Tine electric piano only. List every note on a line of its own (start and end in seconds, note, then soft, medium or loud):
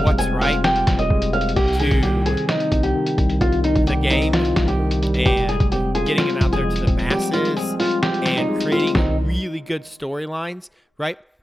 0.00 0.87 G3 medium
0.00 1.10 G#3 medium
0.00 0.18 C4 medium
0.00 0.41 F4 loud
0.18 1.32 C4 medium
0.41 1.57 F4 medium
0.64 1.56 G4 medium
0.87 1.56 G3 medium
1.10 1.57 G#3 loud
1.34 1.57 C4 medium
1.56 2.71 C3 medium
1.80 2.94 D#3 medium
2.03 3.17 G3 medium
2.26 3.41 C4 medium
2.49 3.64 D#4 medium
2.72 3.40 C3 medium
2.95 3.63 D#3 medium
3.18 3.86 G3 medium
3.41 4.55 C3 medium
3.64 4.78 D#3 medium
3.87 5.02 G3 medium
4.10 5.26 C4 loud
4.33 5.26 D#4 medium
4.56 5.26 C3 medium
4.80 5.26 D#3 medium
5.03 5.25 G3 medium
5.26 6.41 G3 medium
5.49 6.63 G#3 medium
5.72 6.86 C4 medium
5.95 7.10 F4 medium
6.41 7.56 F3 medium
6.64 7.32 G#3 medium
6.87 7.55 C4 medium
7.10 8.25 G3 medium
7.33 8.48 G#3 medium
7.56 8.71 C4 medium
7.80 8.95 F4 loud
8.03 8.95 G4 medium
8.26 8.94 G3 medium
8.49 8.95 G#3 medium
8.72 8.94 C4 medium
8.95 9.17 D#3 medium
8.95 9.16 G3 medium
8.95 9.16 C4 medium
8.95 9.16 D#4 loud